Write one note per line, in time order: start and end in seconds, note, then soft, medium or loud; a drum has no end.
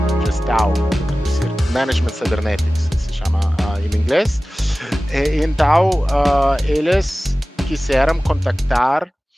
0.00 0.22 C#2 medium
0.00 1.56 F3 medium
0.00 1.56 D#4 medium
0.00 1.56 G#4 medium
0.00 1.55 C#5 medium
0.09 closed hi-hat medium
0.26 0.55 G#1 loud
0.26 kick loud
0.26 closed hi-hat medium
0.42 closed hi-hat soft
0.59 0.89 C#2 medium
0.59 closed hi-hat loud
0.59 high tom medium
0.75 snare soft
0.75 closed hi-hat medium
0.92 1.22 G#1 loud
0.92 kick loud
0.92 snare loud
0.92 closed hi-hat medium
0.92 mid tom medium
1.09 closed hi-hat soft
1.09 mid tom medium
1.25 1.40 C#2 medium
1.25 open hi-hat medium
1.42 closed hi-hat medium
1.42 mid tom medium
1.59 1.74 D#2 loud
1.59 kick loud
1.59 closed hi-hat medium
1.59 crash medium
1.75 closed hi-hat soft
1.92 2.07 D#2 loud
1.92 closed hi-hat medium
2.09 closed hi-hat medium
2.25 2.55 D#2 medium
2.25 kick loud
2.25 snare loud
2.25 closed hi-hat medium
2.42 closed hi-hat soft
2.59 2.88 D#2 medium
2.59 closed hi-hat medium
2.75 closed hi-hat medium
2.92 3.22 D#1 medium
2.92 kick loud
2.92 closed hi-hat medium
3.09 closed hi-hat soft
3.25 3.55 D#2 medium
3.25 closed hi-hat medium
3.42 closed hi-hat medium
3.59 3.88 D#2 medium
3.59 kick loud
3.59 snare loud
3.59 closed hi-hat medium
3.75 closed hi-hat soft
3.92 4.07 D#2 loud
3.92 closed hi-hat medium
4.09 closed hi-hat medium
4.25 4.40 G#1 loud
4.25 kick loud
4.25 closed hi-hat medium
4.42 closed hi-hat soft
4.59 4.74 G#1 loud
4.59 closed hi-hat medium
4.75 closed hi-hat medium
4.92 5.22 G#1 medium
4.92 kick loud
4.92 snare loud
4.92 closed hi-hat medium
5.09 closed hi-hat soft
5.25 5.55 G#1 medium
5.25 closed hi-hat medium
5.42 closed hi-hat medium
5.59 5.88 G#2 medium
5.59 kick loud
5.59 closed hi-hat medium
5.75 closed hi-hat soft
5.92 6.22 G#1 medium
5.92 closed hi-hat medium
6.09 closed hi-hat medium
6.25 6.55 G#1 medium
6.25 kick loud
6.25 snare loud
6.25 closed hi-hat medium
6.42 closed hi-hat soft
6.59 6.74 G#1 loud
6.59 closed hi-hat medium
6.76 closed hi-hat medium
6.92 7.07 F#1 loud
6.92 kick loud
6.92 closed hi-hat medium
7.09 closed hi-hat soft
7.25 7.40 F#1 loud
7.25 closed hi-hat medium
7.42 closed hi-hat medium
7.59 7.88 F#1 medium
7.59 kick loud
7.59 snare loud
7.59 closed hi-hat medium
7.76 closed hi-hat soft
7.92 8.22 F#1 medium
7.92 closed hi-hat medium
8.09 closed hi-hat medium
8.25 8.55 F#2 medium
8.25 kick loud
8.25 closed hi-hat medium
8.42 closed hi-hat soft
8.58 8.81 F#1 medium
8.58 closed hi-hat medium
8.75 closed hi-hat medium